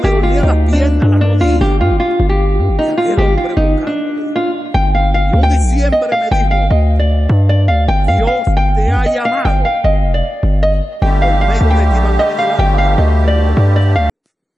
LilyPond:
<<
  \new Staff \with { instrumentName = "Nylon-string guitar" } { \time 4/4 \key ees \lydian \tempo 4 = 153 g'8 f'8 ees'8. d'4~ d'16 d'8 f'8 | g'8 f'8 f'8. g'4~ g'16 ees'8 f'8 | g'8 f'8 ees'8. d'4~ d'16 f'8 r8 | g''8 f''8 f''8. g''4~ g''16 ees''8 f''8 |
g''8 f''8 ees''8. d''4~ d''16 d''8 f''8 | g''8 f''8 f''8. g''4~ g''16 ees''8 f''8 | g''8 f''8 ees''8. d''4~ d''16 ees''8 r8 | g''8 f''8 f''8. g''4~ g''16 ees''8 f''8 |
g''8 f''8 ees''8. d''4~ d''16 d''8 f''8 | }
  \new Staff \with { instrumentName = "Accordion" } { \clef bass \time 4/4 \key ees \lydian r1 | r1 | r1 | r1 |
r1 | r1 | r1 | <d g a g'>1~ |
<d g a g'>1 | }
  \new Staff \with { instrumentName = "808-style bass" } { \clef bass \time 4/4 \key ees \lydian g,,4 d,4. g,4 d,8 | g,,8 g,16 g,,16 r8 g,,4 g,16 g,,16 r4 | g,,8 r8 g,,8 r2 r8 | g,,4. d,8. bes,,8. r4 |
g,,4 d,4. g,4 d,8 | g,,8 g,16 g,,16 r8 g,,4 g,16 g,,16 r4 | g,,8 r8 g,,8 f,,8 r8 g,,4 r8 | g,,4. d,8. bes,,8. r4 |
g,,4 d,4. g,4 d,8 | }
>>